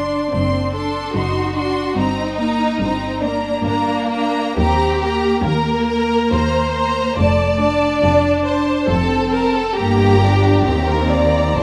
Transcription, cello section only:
0.00 0.19 F#2 soft
0.32 1.02 F#2 soft
1.14 1.84 F#2 soft
1.96 2.66 G2 soft
2.79 3.52 G2 soft
3.63 4.44 G2 soft
4.56 5.32 D#2 soft
5.43 6.18 D#2 soft
6.31 7.05 D#2 soft
7.17 7.90 F2 medium
8.02 8.75 F2 medium
8.87 9.65 F2 soft
9.78 10.63 G2 soft
10.66 11.59 D#2 soft
11.59 11.63 F2 soft

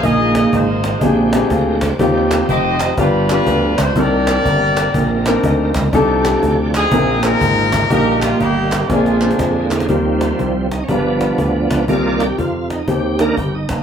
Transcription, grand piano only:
0.03 0.81 A#2 medium
0.03 0.63 A#3 medium
0.03 0.64 D#4 medium
0.03 0.64 F4 medium
0.03 0.64 G#4 medium
1.01 1.79 A#2 medium
1.01 1.27 C4 medium
1.01 1.27 D4 medium
1.01 1.28 G4 medium
1.01 1.28 G#4 medium
1.33 1.75 C4 medium
1.33 1.75 D4 medium
1.33 1.75 G4 medium
1.33 1.76 G#4 medium
1.51 1.81 F5 medium
1.82 2.29 C5 medium
1.99 2.77 D#3 medium
1.99 2.60 C4 medium
1.99 2.60 D#4 medium
1.99 2.60 F4 medium
1.99 2.60 G4 loud
2.98 3.75 G2 medium
2.98 3.23 B3 medium
2.98 3.23 D4 medium
2.98 3.24 F4 medium
2.98 3.24 G4 medium
3.30 3.71 B3 medium
3.30 3.72 D4 medium
3.30 3.72 F4 medium
3.30 3.72 G4 medium
3.96 4.73 C3 medium
3.96 4.56 C4 medium
3.96 4.56 D4 medium
3.96 4.57 D#4 medium
3.96 4.57 A#4 medium
5.27 5.68 C4 medium
5.27 5.69 D4 medium
5.27 5.69 D#4 medium
5.27 5.69 A#4 loud
5.45 5.90 D#5 medium
5.93 6.71 C3 medium
5.93 6.54 D4 medium
5.93 6.54 D#4 medium
5.93 6.54 G4 medium
5.93 6.54 A4 loud
6.93 7.70 A#2 medium
6.93 7.18 C4 medium
6.93 7.18 D#4 medium
6.93 7.18 G#4 medium
6.93 7.18 A#4 medium
7.24 7.66 C4 medium
7.24 7.28 D4 medium
7.24 7.66 G#4 medium
7.24 7.66 A#4 medium
7.30 7.69 D#4 medium
7.90 8.69 A#2 medium
7.90 8.51 A#3 medium
7.90 8.52 D#4 medium
7.90 8.52 G4 medium
7.90 8.52 A#4 medium
8.90 9.68 A#2 medium
8.90 9.16 C4 medium
8.90 9.16 D4 medium
8.90 9.16 G#4 medium
8.90 9.17 A#4 medium
9.22 9.64 C4 medium
9.22 9.64 D4 medium
9.22 9.64 G#4 medium
9.22 9.65 C5 medium
9.88 10.67 D#3 medium
9.88 10.49 C4 medium
9.88 10.50 D#4 medium
9.88 10.50 G4 medium
9.88 10.50 A#4 medium
10.89 11.67 G2 medium
10.89 11.50 D4 medium
10.89 11.50 F4 medium
10.89 11.50 G4 medium
10.89 10.97 G#4 medium
10.96 11.54 B4 medium
11.88 12.67 C3 medium
11.88 12.49 C4 medium
11.88 12.50 D#4 medium
11.88 12.50 G4 medium
11.88 12.50 A#4 medium
12.88 13.49 C4 medium
12.88 13.49 D#4 medium
12.88 13.50 G4 medium
12.88 13.50 C5 medium

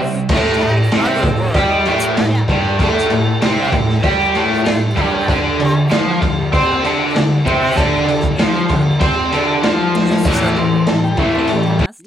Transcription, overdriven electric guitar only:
0.00 0.26 C3 medium
0.00 0.27 G3 medium
0.31 0.60 A2 medium
0.31 0.61 A3 loud
0.62 0.87 A2 medium
0.93 1.23 C3 medium
0.93 1.23 C4 medium
1.24 1.49 A2 medium
1.55 1.85 G3 medium
1.55 1.85 G4 loud
1.87 2.16 A2 loud
1.87 2.17 A3 medium
2.18 2.42 A2 medium
2.49 2.79 G2 loud
2.49 2.79 G3 loud
2.80 3.10 A2 medium
2.80 3.10 A3 medium
3.11 3.35 A2 medium
3.42 3.72 C3 medium
3.42 3.72 C4 loud
3.73 3.97 A2 medium
4.04 4.34 G3 medium
4.04 4.34 G4 loud
4.35 4.65 A2 medium
4.35 4.66 A3 medium
4.66 4.91 A2 medium
4.95 5.26 G2 loud
4.95 5.27 G3 loud
5.28 5.58 D3 medium
5.28 5.59 D4 loud
5.61 5.85 D3 medium
5.91 6.21 F3 medium
5.91 6.21 F4 loud
6.21 6.46 D3 medium
6.52 6.83 C4 medium
6.52 6.83 C5 medium
6.83 7.13 D3 loud
6.83 7.14 D4 loud
7.15 7.39 D3 medium
7.45 7.76 C3 medium
7.45 7.76 C4 loud
7.76 8.06 D3 medium
7.76 8.07 D4 loud
8.07 8.32 D3 medium
8.39 8.69 F3 medium
8.39 8.69 F4 medium
8.70 8.95 D3 medium
9.00 9.30 C4 loud
9.00 9.31 C5 medium
9.32 9.62 D3 medium
9.32 9.62 D4 medium
9.63 10.24 F3 medium
9.63 10.24 F4 loud
10.26 10.54 A2 medium
10.26 10.55 E3 medium
10.26 10.55 A3 medium
10.57 10.84 A2 medium
10.57 10.84 E3 medium
10.89 11.15 A2 medium
10.89 11.16 E3 medium
11.18 11.47 A2 medium
11.18 11.47 E3 medium
11.18 11.48 A3 medium
11.49 11.77 A2 medium
11.49 11.77 E3 medium
11.80 11.86 A2 medium
11.80 11.86 E3 medium
11.80 11.86 A3 loud

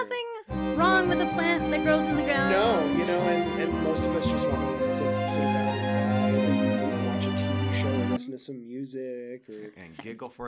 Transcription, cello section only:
0.51 0.59 C2 soft
0.77 0.85 C2 soft
1.05 1.13 C2 soft
1.31 1.39 C2 soft
1.58 1.66 C2 soft
1.85 1.93 C2 soft
2.12 2.20 C2 soft
2.39 2.47 C2 soft
2.65 2.73 D2 soft
2.92 3.00 D2 soft
3.19 3.27 D2 soft
3.45 3.53 D2 soft
3.72 3.80 D#2 soft
3.98 4.06 D#2 soft
4.24 4.32 D#2 soft
4.51 4.59 D#2 soft
4.77 6.87 G#2 soft
6.91 8.17 G2 soft

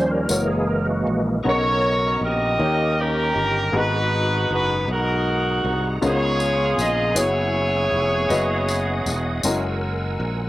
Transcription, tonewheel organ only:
0.00 0.26 F3 medium
0.00 0.27 G3 soft
0.00 0.27 C#4 medium
0.00 0.11 C5 loud
0.11 0.50 A#4 medium
0.28 1.39 E3 medium
0.28 1.40 G#3 soft
0.28 1.41 A#3 medium
0.48 0.68 G#4 medium
0.67 0.88 A#4 medium
0.86 1.22 F#4 medium
1.43 2.57 B3 medium
1.43 3.70 D#5 medium
1.43 3.71 A#5 medium
1.43 3.70 C#6 medium
2.59 3.72 G4 medium
3.72 5.99 G#4 medium
3.72 5.99 F#5 medium
3.72 7.12 A#5 medium
6.02 9.41 B3 medium
6.02 7.15 F5 medium
6.02 7.15 D#6 medium
7.16 10.49 F#5 medium
7.16 8.29 G#5 medium
7.16 8.29 E6 medium
8.28 9.42 D#5 medium
8.28 9.42 D#6 medium
9.44 10.49 A#4 medium
9.44 10.49 G#5 medium
9.44 10.49 E6 medium

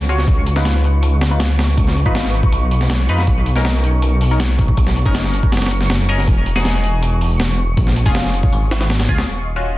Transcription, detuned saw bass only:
0.00 0.26 C#2 medium
0.28 1.76 C#2 loud
1.78 2.04 C#2 medium
2.06 2.42 G#1 medium
2.53 3.08 B1 medium
3.09 3.26 F2 medium
3.27 4.76 B1 loud
4.77 5.04 B1 medium
5.06 5.42 F#1 medium
5.53 6.26 F#1 medium
6.28 7.76 E1 medium
7.77 8.04 A#1 medium
8.06 8.42 F1 medium
8.53 9.08 G#1 medium
9.09 9.26 C#2 loud
9.28 9.77 D#1 medium

